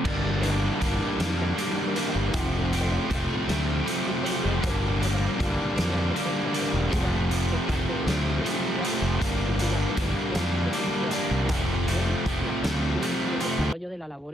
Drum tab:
CC |x-----|------|------|------|
HH |-xxxxx|xxxxxx|xxxxxx|xxxxxx|
SD |---o--|---o--|---o--|---o--|
BD |o-o---|o-o---|o-o---|o-o---|

CC |------|------|
HH |xxxxxx|xxxxxx|
SD |---o--|---o--|
BD |o-o---|o-o---|